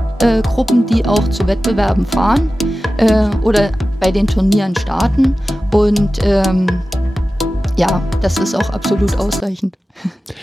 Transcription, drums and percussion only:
0.20 closed hi-hat medium
0.44 kick loud
0.44 closed hi-hat soft
0.68 closed hi-hat medium
0.92 kick loud
1.16 closed hi-hat medium
1.40 kick loud
1.64 closed hi-hat medium
1.88 kick loud
2.12 closed hi-hat medium
2.36 kick loud
2.36 closed hi-hat soft
2.60 closed hi-hat medium
2.84 kick loud
2.84 cross-stick medium
3.08 closed hi-hat medium
3.32 kick loud
3.56 closed hi-hat medium
3.80 kick loud
4.04 closed hi-hat medium
4.28 kick loud
4.28 closed hi-hat soft
4.52 closed hi-hat medium
4.76 kick loud
4.76 cross-stick medium
5.00 closed hi-hat medium
5.24 kick loud
5.48 closed hi-hat medium
5.72 kick loud
5.96 closed hi-hat medium
6.20 kick loud
6.20 closed hi-hat soft
6.44 closed hi-hat medium
6.68 kick loud
6.68 cross-stick medium
6.92 closed hi-hat medium
7.16 kick loud
7.40 closed hi-hat medium
7.64 kick loud
7.88 closed hi-hat medium
8.12 kick loud
8.12 closed hi-hat soft
8.36 closed hi-hat medium
8.60 kick loud
8.60 cross-stick medium
8.84 closed hi-hat medium
9.08 kick loud
9.08 shaker medium
9.20 shaker soft
9.32 closed hi-hat medium
9.32 shaker medium

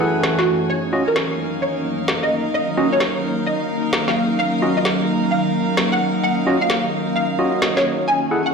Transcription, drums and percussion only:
0.23 snare loud
0.39 snare medium
1.16 snare loud
2.08 snare loud
3.00 snare loud
3.93 snare loud
4.08 snare medium
4.85 snare loud
5.77 snare loud
6.70 snare loud
7.62 snare loud
7.77 snare medium

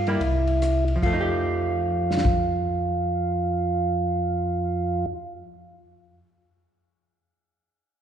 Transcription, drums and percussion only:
0.07 ride soft
0.21 kick soft
0.21 ride soft
0.47 ride soft
0.62 cross-stick medium
0.62 hi-hat pedal medium
0.62 ride medium
0.88 ride soft
1.03 kick soft
1.03 crash medium
2.11 snare medium
2.17 snare medium
2.25 kick medium

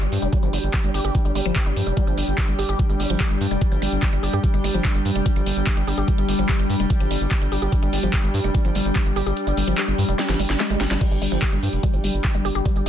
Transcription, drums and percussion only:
0.02 closed hi-hat soft
0.12 open hi-hat loud
0.22 closed hi-hat soft
0.33 kick loud
0.33 closed hi-hat medium
0.43 closed hi-hat soft
0.53 open hi-hat loud
0.63 closed hi-hat soft
0.74 kick loud
0.74 clap loud
0.74 closed hi-hat medium
0.84 closed hi-hat soft
0.94 open hi-hat loud
1.05 closed hi-hat soft
1.15 kick loud
1.15 closed hi-hat medium
1.25 closed hi-hat soft
1.35 open hi-hat loud
1.46 closed hi-hat soft
1.56 kick loud
1.56 clap loud
1.56 closed hi-hat medium
1.66 closed hi-hat soft
1.76 open hi-hat loud
1.87 closed hi-hat soft
1.97 kick loud
1.97 closed hi-hat medium
2.07 closed hi-hat soft
2.18 open hi-hat loud
2.28 closed hi-hat soft
2.38 kick loud
2.38 clap loud
2.38 closed hi-hat medium
2.48 closed hi-hat soft
2.59 open hi-hat loud
2.69 closed hi-hat soft
2.79 kick loud
2.79 closed hi-hat medium
2.90 closed hi-hat soft
3.00 open hi-hat loud
3.10 closed hi-hat soft
3.20 kick loud
3.20 clap loud
3.20 closed hi-hat medium
3.31 closed hi-hat soft
3.41 open hi-hat loud
3.51 closed hi-hat soft
3.61 kick loud
3.61 closed hi-hat medium
3.72 closed hi-hat soft
3.82 open hi-hat loud
3.92 closed hi-hat soft
4.03 kick loud
4.03 clap loud
4.03 closed hi-hat medium
4.13 closed hi-hat soft
4.23 open hi-hat loud
4.33 closed hi-hat soft
4.44 kick loud
4.44 closed hi-hat medium
4.54 closed hi-hat soft
4.64 open hi-hat loud
4.74 closed hi-hat soft
4.85 kick loud
4.85 clap loud
4.85 closed hi-hat medium
4.95 closed hi-hat soft
5.05 open hi-hat loud
5.16 closed hi-hat soft
5.26 kick loud
5.26 closed hi-hat medium
5.36 closed hi-hat soft
5.46 open hi-hat loud
5.57 closed hi-hat soft
5.67 kick loud
5.67 clap loud
5.67 closed hi-hat medium
5.77 closed hi-hat soft
5.87 open hi-hat loud
5.98 closed hi-hat soft
6.08 kick loud
6.08 closed hi-hat medium
6.18 closed hi-hat soft
6.29 open hi-hat loud
6.39 closed hi-hat soft
6.49 kick loud
6.49 clap loud
6.49 closed hi-hat loud
6.59 closed hi-hat soft
6.70 open hi-hat loud
6.80 closed hi-hat soft
6.90 kick loud
6.90 closed hi-hat medium
7.00 closed hi-hat soft
7.11 open hi-hat loud
7.21 closed hi-hat soft
7.31 kick loud
7.31 clap loud
7.31 closed hi-hat medium
7.42 closed hi-hat soft
7.52 open hi-hat loud
7.62 closed hi-hat soft
7.72 kick loud
7.72 closed hi-hat medium
7.83 closed hi-hat soft
7.93 open hi-hat loud
8.03 closed hi-hat soft
8.13 kick loud
8.13 clap loud
8.13 closed hi-hat loud
8.24 closed hi-hat soft
8.34 open hi-hat loud
8.44 closed hi-hat soft
8.55 kick loud
8.55 closed hi-hat loud
8.65 closed hi-hat soft
8.75 open hi-hat loud
8.85 closed hi-hat soft
8.96 kick loud
8.96 clap loud
8.96 closed hi-hat medium
9.06 closed hi-hat soft
9.16 open hi-hat medium
9.26 closed hi-hat soft
9.37 closed hi-hat loud
9.47 closed hi-hat soft
9.57 open hi-hat loud
9.78 clap loud
9.78 closed hi-hat loud
9.88 closed hi-hat soft
9.98 open hi-hat loud
10.09 closed hi-hat soft
10.19 snare medium
10.19 closed hi-hat medium
10.29 snare medium
10.29 closed hi-hat soft
10.39 open hi-hat loud
10.50 snare medium
10.50 closed hi-hat soft
10.60 snare medium
10.60 clap loud
10.60 closed hi-hat medium
10.70 closed hi-hat soft
10.81 snare medium
10.81 open hi-hat loud
10.91 snare medium
10.91 closed hi-hat soft
11.01 kick loud
11.01 closed hi-hat medium
11.01 crash medium
11.11 closed hi-hat soft
11.22 open hi-hat loud
11.32 closed hi-hat soft
11.42 kick loud
11.42 clap loud
11.42 closed hi-hat medium
11.52 closed hi-hat soft
11.63 open hi-hat loud
11.73 closed hi-hat soft
11.83 kick loud
11.83 closed hi-hat medium
11.94 closed hi-hat soft
12.04 open hi-hat loud
12.14 closed hi-hat soft
12.24 kick loud
12.24 clap loud
12.24 closed hi-hat medium
12.35 closed hi-hat soft
12.45 open hi-hat loud
12.55 closed hi-hat soft
12.65 kick loud
12.65 closed hi-hat medium
12.76 closed hi-hat soft

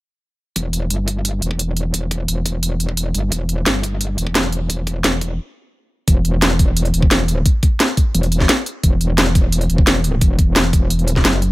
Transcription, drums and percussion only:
0.56 kick loud
0.56 closed hi-hat medium
0.73 closed hi-hat medium
0.90 closed hi-hat medium
1.08 kick loud
1.08 closed hi-hat medium
1.25 kick medium
1.25 closed hi-hat loud
1.42 closed hi-hat medium
1.51 kick loud
1.59 closed hi-hat medium
1.77 closed hi-hat medium
1.94 kick loud
1.94 closed hi-hat medium
2.11 kick loud
2.11 closed hi-hat medium
2.28 closed hi-hat medium
2.46 kick loud
2.46 closed hi-hat medium
2.63 closed hi-hat loud
2.80 closed hi-hat medium
2.89 kick medium
2.97 closed hi-hat medium
3.15 closed hi-hat medium
3.32 kick loud
3.32 closed hi-hat medium
3.49 closed hi-hat medium
3.66 snare loud
3.66 closed hi-hat medium
3.83 kick loud
3.83 closed hi-hat medium
4.01 kick medium
4.01 closed hi-hat medium
4.18 closed hi-hat medium
4.27 kick loud
4.35 snare loud
4.35 closed hi-hat medium
4.52 closed hi-hat medium
4.70 kick loud
4.70 closed hi-hat medium
4.87 kick loud
4.87 closed hi-hat medium
5.04 snare loud
5.04 closed hi-hat medium
5.21 kick loud
5.21 closed hi-hat medium
6.08 kick loud
6.08 closed hi-hat medium
6.25 closed hi-hat medium
6.42 snare loud
6.42 closed hi-hat loud
6.59 kick loud
6.59 closed hi-hat medium
6.77 closed hi-hat loud
6.85 closed hi-hat soft
6.94 closed hi-hat medium
7.02 kick loud
7.11 snare loud
7.11 closed hi-hat loud
7.28 closed hi-hat medium
7.46 kick loud
7.46 closed hi-hat medium
7.63 kick loud
7.63 closed hi-hat medium
7.80 snare loud
7.80 closed hi-hat loud
7.97 kick loud
7.97 closed hi-hat medium
8.15 closed hi-hat loud
8.23 closed hi-hat soft
8.32 closed hi-hat medium
8.40 kick medium
8.40 snare soft
8.49 snare loud
8.49 closed hi-hat loud
8.66 closed hi-hat medium
8.83 kick loud
8.83 closed hi-hat medium
9.01 closed hi-hat medium
9.18 snare loud
9.18 closed hi-hat loud
9.35 kick loud
9.35 closed hi-hat medium
9.52 closed hi-hat medium
9.61 closed hi-hat soft
9.70 closed hi-hat medium
9.78 kick loud
9.87 snare loud
9.87 closed hi-hat medium
10.04 closed hi-hat medium
10.21 kick loud
10.21 closed hi-hat medium
10.39 kick loud
10.39 closed hi-hat medium
10.56 snare loud
10.56 closed hi-hat medium
10.73 kick loud
10.73 closed hi-hat medium
10.90 closed hi-hat medium
10.99 closed hi-hat soft
11.08 closed hi-hat medium
11.16 kick medium
11.16 snare soft
11.25 snare loud
11.25 closed hi-hat medium
11.42 closed hi-hat medium

